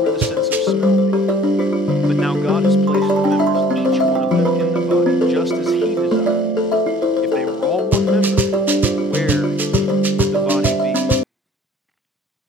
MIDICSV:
0, 0, Header, 1, 4, 480
1, 0, Start_track
1, 0, Tempo, 302267
1, 1070, Time_signature, 12, 3, 24, 8
1, 17838, End_track
2, 0, Start_track
2, 0, Title_t, "Kalimba"
2, 0, Program_c, 0, 108
2, 0, Note_on_c, 0, 79, 63
2, 126, Note_on_c, 0, 72, 63
2, 359, Note_off_c, 0, 79, 0
2, 364, Note_on_c, 0, 69, 75
2, 816, Note_off_c, 0, 69, 0
2, 816, Note_off_c, 0, 72, 0
2, 835, Note_on_c, 0, 69, 72
2, 835, Note_on_c, 0, 72, 61
2, 1313, Note_off_c, 0, 69, 0
2, 1315, Note_on_c, 0, 55, 84
2, 1541, Note_off_c, 0, 72, 0
2, 1560, Note_on_c, 0, 72, 64
2, 1793, Note_off_c, 0, 55, 0
2, 2047, Note_on_c, 0, 67, 77
2, 2048, Note_on_c, 0, 74, 65
2, 2276, Note_off_c, 0, 72, 0
2, 2520, Note_off_c, 0, 67, 0
2, 2531, Note_on_c, 0, 62, 73
2, 2532, Note_on_c, 0, 72, 62
2, 2761, Note_off_c, 0, 74, 0
2, 2762, Note_off_c, 0, 62, 0
2, 2987, Note_off_c, 0, 72, 0
2, 3006, Note_on_c, 0, 72, 64
2, 3244, Note_on_c, 0, 50, 77
2, 3718, Note_off_c, 0, 50, 0
2, 3719, Note_off_c, 0, 72, 0
2, 3730, Note_on_c, 0, 69, 63
2, 3733, Note_on_c, 0, 62, 72
2, 4202, Note_on_c, 0, 55, 80
2, 4203, Note_off_c, 0, 62, 0
2, 4441, Note_off_c, 0, 69, 0
2, 4563, Note_on_c, 0, 84, 65
2, 4677, Note_off_c, 0, 55, 0
2, 4678, Note_on_c, 0, 83, 74
2, 4781, Note_off_c, 0, 84, 0
2, 4791, Note_on_c, 0, 81, 68
2, 4899, Note_off_c, 0, 83, 0
2, 4917, Note_on_c, 0, 67, 77
2, 4919, Note_on_c, 0, 83, 67
2, 5004, Note_off_c, 0, 81, 0
2, 5023, Note_on_c, 0, 81, 70
2, 5139, Note_off_c, 0, 83, 0
2, 5147, Note_on_c, 0, 79, 72
2, 5250, Note_off_c, 0, 81, 0
2, 5271, Note_on_c, 0, 81, 75
2, 5373, Note_off_c, 0, 79, 0
2, 5385, Note_on_c, 0, 83, 62
2, 5390, Note_on_c, 0, 62, 76
2, 5394, Note_off_c, 0, 67, 0
2, 5494, Note_off_c, 0, 81, 0
2, 5506, Note_on_c, 0, 84, 69
2, 5612, Note_off_c, 0, 83, 0
2, 5631, Note_off_c, 0, 62, 0
2, 5631, Note_on_c, 0, 72, 67
2, 5732, Note_off_c, 0, 84, 0
2, 5755, Note_on_c, 0, 74, 67
2, 5854, Note_off_c, 0, 72, 0
2, 5873, Note_on_c, 0, 76, 63
2, 5977, Note_off_c, 0, 74, 0
2, 5994, Note_on_c, 0, 74, 70
2, 6096, Note_off_c, 0, 76, 0
2, 6110, Note_on_c, 0, 60, 72
2, 6112, Note_on_c, 0, 76, 67
2, 6216, Note_off_c, 0, 74, 0
2, 6233, Note_on_c, 0, 77, 64
2, 6330, Note_off_c, 0, 76, 0
2, 6349, Note_on_c, 0, 76, 67
2, 6455, Note_off_c, 0, 77, 0
2, 6479, Note_on_c, 0, 77, 67
2, 6573, Note_off_c, 0, 76, 0
2, 6591, Note_off_c, 0, 60, 0
2, 6595, Note_on_c, 0, 72, 71
2, 6596, Note_on_c, 0, 79, 69
2, 6698, Note_off_c, 0, 77, 0
2, 6704, Note_off_c, 0, 72, 0
2, 6723, Note_on_c, 0, 72, 69
2, 6816, Note_off_c, 0, 79, 0
2, 6846, Note_on_c, 0, 74, 65
2, 6940, Note_off_c, 0, 72, 0
2, 6968, Note_on_c, 0, 71, 65
2, 7062, Note_off_c, 0, 74, 0
2, 7084, Note_on_c, 0, 72, 69
2, 7085, Note_on_c, 0, 53, 82
2, 7183, Note_off_c, 0, 71, 0
2, 7312, Note_on_c, 0, 71, 66
2, 7557, Note_off_c, 0, 53, 0
2, 7778, Note_off_c, 0, 72, 0
2, 7796, Note_on_c, 0, 65, 84
2, 7797, Note_on_c, 0, 72, 66
2, 8030, Note_off_c, 0, 71, 0
2, 8272, Note_off_c, 0, 65, 0
2, 8286, Note_on_c, 0, 71, 62
2, 8287, Note_on_c, 0, 60, 70
2, 8512, Note_off_c, 0, 72, 0
2, 8757, Note_off_c, 0, 60, 0
2, 8770, Note_on_c, 0, 76, 60
2, 8996, Note_off_c, 0, 71, 0
2, 9013, Note_on_c, 0, 65, 76
2, 9464, Note_off_c, 0, 65, 0
2, 9478, Note_off_c, 0, 76, 0
2, 9482, Note_on_c, 0, 72, 64
2, 9483, Note_on_c, 0, 65, 77
2, 9954, Note_off_c, 0, 65, 0
2, 9959, Note_on_c, 0, 57, 79
2, 9959, Note_on_c, 0, 76, 70
2, 10193, Note_off_c, 0, 72, 0
2, 10432, Note_off_c, 0, 57, 0
2, 10660, Note_off_c, 0, 76, 0
2, 10679, Note_on_c, 0, 76, 67
2, 10682, Note_on_c, 0, 69, 80
2, 11153, Note_off_c, 0, 69, 0
2, 11161, Note_on_c, 0, 64, 69
2, 11162, Note_on_c, 0, 74, 59
2, 11391, Note_off_c, 0, 76, 0
2, 11632, Note_off_c, 0, 64, 0
2, 11645, Note_on_c, 0, 79, 59
2, 11872, Note_off_c, 0, 74, 0
2, 11881, Note_on_c, 0, 69, 72
2, 12346, Note_off_c, 0, 69, 0
2, 12353, Note_off_c, 0, 79, 0
2, 12363, Note_on_c, 0, 76, 61
2, 12365, Note_on_c, 0, 69, 70
2, 12833, Note_off_c, 0, 69, 0
2, 12834, Note_on_c, 0, 74, 67
2, 12838, Note_on_c, 0, 55, 80
2, 13072, Note_off_c, 0, 76, 0
2, 13090, Note_on_c, 0, 72, 64
2, 13309, Note_off_c, 0, 55, 0
2, 13541, Note_off_c, 0, 74, 0
2, 13556, Note_on_c, 0, 67, 83
2, 13560, Note_on_c, 0, 74, 66
2, 13795, Note_off_c, 0, 72, 0
2, 14029, Note_off_c, 0, 67, 0
2, 14037, Note_on_c, 0, 62, 74
2, 14037, Note_on_c, 0, 72, 61
2, 14269, Note_off_c, 0, 62, 0
2, 14271, Note_off_c, 0, 74, 0
2, 14485, Note_off_c, 0, 72, 0
2, 14504, Note_on_c, 0, 72, 63
2, 14751, Note_on_c, 0, 50, 77
2, 15223, Note_off_c, 0, 72, 0
2, 15226, Note_off_c, 0, 50, 0
2, 15238, Note_on_c, 0, 62, 69
2, 15238, Note_on_c, 0, 69, 58
2, 15710, Note_off_c, 0, 62, 0
2, 15716, Note_on_c, 0, 74, 69
2, 15722, Note_on_c, 0, 55, 82
2, 15950, Note_off_c, 0, 69, 0
2, 16192, Note_off_c, 0, 55, 0
2, 16426, Note_off_c, 0, 74, 0
2, 16443, Note_on_c, 0, 67, 79
2, 16445, Note_on_c, 0, 74, 66
2, 16914, Note_off_c, 0, 67, 0
2, 16916, Note_on_c, 0, 72, 58
2, 16922, Note_on_c, 0, 62, 74
2, 17153, Note_off_c, 0, 62, 0
2, 17155, Note_off_c, 0, 74, 0
2, 17391, Note_off_c, 0, 72, 0
2, 17396, Note_on_c, 0, 83, 58
2, 17637, Note_on_c, 0, 60, 77
2, 17838, Note_off_c, 0, 60, 0
2, 17838, Note_off_c, 0, 83, 0
2, 17838, End_track
3, 0, Start_track
3, 0, Title_t, "Kalimba"
3, 0, Program_c, 1, 108
3, 0, Note_on_c, 1, 72, 65
3, 100, Note_on_c, 1, 69, 78
3, 321, Note_off_c, 1, 69, 0
3, 340, Note_on_c, 1, 69, 67
3, 566, Note_off_c, 1, 72, 0
3, 585, Note_on_c, 1, 72, 80
3, 1063, Note_on_c, 1, 67, 65
3, 1066, Note_off_c, 1, 69, 0
3, 1068, Note_off_c, 1, 72, 0
3, 1069, Note_on_c, 1, 55, 75
3, 1319, Note_on_c, 1, 72, 66
3, 1550, Note_off_c, 1, 55, 0
3, 1776, Note_off_c, 1, 67, 0
3, 1795, Note_on_c, 1, 67, 74
3, 2035, Note_off_c, 1, 72, 0
3, 2038, Note_on_c, 1, 74, 63
3, 2274, Note_off_c, 1, 67, 0
3, 2278, Note_on_c, 1, 62, 77
3, 2515, Note_off_c, 1, 62, 0
3, 2518, Note_on_c, 1, 65, 65
3, 2721, Note_off_c, 1, 65, 0
3, 2740, Note_on_c, 1, 65, 66
3, 2755, Note_off_c, 1, 74, 0
3, 2984, Note_on_c, 1, 50, 78
3, 3229, Note_on_c, 1, 62, 71
3, 3454, Note_off_c, 1, 65, 0
3, 3468, Note_off_c, 1, 50, 0
3, 3473, Note_on_c, 1, 65, 81
3, 3947, Note_on_c, 1, 55, 78
3, 3947, Note_on_c, 1, 67, 67
3, 3951, Note_off_c, 1, 62, 0
3, 3953, Note_off_c, 1, 65, 0
3, 4200, Note_on_c, 1, 72, 68
3, 4430, Note_off_c, 1, 55, 0
3, 4656, Note_off_c, 1, 67, 0
3, 4675, Note_on_c, 1, 67, 81
3, 4915, Note_on_c, 1, 74, 65
3, 4916, Note_off_c, 1, 72, 0
3, 5154, Note_off_c, 1, 67, 0
3, 5161, Note_on_c, 1, 62, 76
3, 5396, Note_on_c, 1, 76, 68
3, 5397, Note_off_c, 1, 62, 0
3, 5623, Note_off_c, 1, 76, 0
3, 5634, Note_off_c, 1, 74, 0
3, 5642, Note_on_c, 1, 76, 65
3, 5884, Note_on_c, 1, 60, 76
3, 6122, Note_on_c, 1, 72, 73
3, 6340, Note_off_c, 1, 76, 0
3, 6358, Note_off_c, 1, 60, 0
3, 6359, Note_on_c, 1, 76, 74
3, 6835, Note_off_c, 1, 76, 0
3, 6836, Note_off_c, 1, 72, 0
3, 6843, Note_on_c, 1, 53, 80
3, 6848, Note_on_c, 1, 65, 65
3, 7069, Note_on_c, 1, 71, 65
3, 7316, Note_off_c, 1, 53, 0
3, 7534, Note_off_c, 1, 65, 0
3, 7553, Note_on_c, 1, 65, 79
3, 7789, Note_off_c, 1, 71, 0
3, 7794, Note_on_c, 1, 72, 65
3, 8031, Note_off_c, 1, 65, 0
3, 8036, Note_on_c, 1, 60, 78
3, 8273, Note_on_c, 1, 69, 69
3, 8494, Note_off_c, 1, 69, 0
3, 8511, Note_off_c, 1, 72, 0
3, 8512, Note_off_c, 1, 60, 0
3, 8513, Note_on_c, 1, 69, 67
3, 8744, Note_on_c, 1, 65, 75
3, 8972, Note_off_c, 1, 65, 0
3, 8991, Note_on_c, 1, 65, 69
3, 9216, Note_off_c, 1, 69, 0
3, 9235, Note_on_c, 1, 69, 75
3, 9689, Note_off_c, 1, 69, 0
3, 9708, Note_off_c, 1, 65, 0
3, 9708, Note_on_c, 1, 69, 66
3, 9710, Note_on_c, 1, 57, 81
3, 9944, Note_on_c, 1, 74, 70
3, 10187, Note_off_c, 1, 57, 0
3, 10411, Note_off_c, 1, 69, 0
3, 10430, Note_on_c, 1, 69, 79
3, 10664, Note_off_c, 1, 74, 0
3, 10664, Note_on_c, 1, 76, 66
3, 10899, Note_on_c, 1, 64, 75
3, 10907, Note_off_c, 1, 69, 0
3, 11149, Note_on_c, 1, 72, 67
3, 11361, Note_off_c, 1, 72, 0
3, 11380, Note_on_c, 1, 72, 67
3, 11381, Note_off_c, 1, 64, 0
3, 11383, Note_off_c, 1, 76, 0
3, 11620, Note_on_c, 1, 69, 74
3, 11846, Note_off_c, 1, 69, 0
3, 11865, Note_on_c, 1, 69, 63
3, 12091, Note_off_c, 1, 72, 0
3, 12110, Note_on_c, 1, 72, 75
3, 12580, Note_on_c, 1, 67, 66
3, 12582, Note_on_c, 1, 55, 79
3, 12583, Note_off_c, 1, 69, 0
3, 12586, Note_off_c, 1, 72, 0
3, 12817, Note_on_c, 1, 72, 67
3, 13061, Note_off_c, 1, 55, 0
3, 13280, Note_off_c, 1, 67, 0
3, 13299, Note_on_c, 1, 67, 78
3, 13539, Note_off_c, 1, 72, 0
3, 13540, Note_on_c, 1, 74, 65
3, 13778, Note_on_c, 1, 62, 78
3, 13780, Note_off_c, 1, 67, 0
3, 14020, Note_off_c, 1, 62, 0
3, 14022, Note_on_c, 1, 65, 66
3, 14239, Note_off_c, 1, 65, 0
3, 14258, Note_on_c, 1, 65, 60
3, 14261, Note_off_c, 1, 74, 0
3, 14498, Note_on_c, 1, 50, 71
3, 14740, Note_on_c, 1, 62, 69
3, 14966, Note_off_c, 1, 65, 0
3, 14980, Note_off_c, 1, 50, 0
3, 14985, Note_on_c, 1, 65, 76
3, 15456, Note_on_c, 1, 55, 78
3, 15461, Note_off_c, 1, 62, 0
3, 15461, Note_on_c, 1, 67, 67
3, 15464, Note_off_c, 1, 65, 0
3, 15689, Note_on_c, 1, 72, 67
3, 15939, Note_off_c, 1, 55, 0
3, 16165, Note_off_c, 1, 67, 0
3, 16184, Note_on_c, 1, 67, 76
3, 16416, Note_off_c, 1, 72, 0
3, 16428, Note_on_c, 1, 74, 68
3, 16660, Note_on_c, 1, 62, 74
3, 16664, Note_off_c, 1, 67, 0
3, 16898, Note_on_c, 1, 76, 65
3, 16902, Note_off_c, 1, 62, 0
3, 17124, Note_off_c, 1, 76, 0
3, 17143, Note_on_c, 1, 76, 64
3, 17146, Note_off_c, 1, 74, 0
3, 17378, Note_on_c, 1, 60, 76
3, 17614, Note_on_c, 1, 72, 69
3, 17835, Note_off_c, 1, 76, 0
3, 17838, Note_off_c, 1, 60, 0
3, 17838, Note_off_c, 1, 72, 0
3, 17838, End_track
4, 0, Start_track
4, 0, Title_t, "Shekere"
4, 338, Note_on_c, 9, 82, 64
4, 497, Note_off_c, 9, 82, 0
4, 823, Note_on_c, 9, 82, 52
4, 982, Note_off_c, 9, 82, 0
4, 12584, Note_on_c, 9, 82, 78
4, 12743, Note_off_c, 9, 82, 0
4, 13074, Note_on_c, 9, 82, 63
4, 13233, Note_off_c, 9, 82, 0
4, 13306, Note_on_c, 9, 82, 79
4, 13465, Note_off_c, 9, 82, 0
4, 13784, Note_on_c, 9, 82, 58
4, 13943, Note_off_c, 9, 82, 0
4, 14024, Note_on_c, 9, 82, 76
4, 14183, Note_off_c, 9, 82, 0
4, 14511, Note_on_c, 9, 82, 56
4, 14670, Note_off_c, 9, 82, 0
4, 14747, Note_on_c, 9, 82, 71
4, 14906, Note_off_c, 9, 82, 0
4, 15228, Note_on_c, 9, 82, 57
4, 15387, Note_off_c, 9, 82, 0
4, 15467, Note_on_c, 9, 82, 65
4, 15626, Note_off_c, 9, 82, 0
4, 15948, Note_on_c, 9, 82, 54
4, 16107, Note_off_c, 9, 82, 0
4, 16192, Note_on_c, 9, 82, 69
4, 16351, Note_off_c, 9, 82, 0
4, 16670, Note_on_c, 9, 82, 54
4, 16829, Note_off_c, 9, 82, 0
4, 16906, Note_on_c, 9, 82, 73
4, 17065, Note_off_c, 9, 82, 0
4, 17393, Note_on_c, 9, 82, 54
4, 17552, Note_off_c, 9, 82, 0
4, 17639, Note_on_c, 9, 82, 66
4, 17798, Note_off_c, 9, 82, 0
4, 17838, End_track
0, 0, End_of_file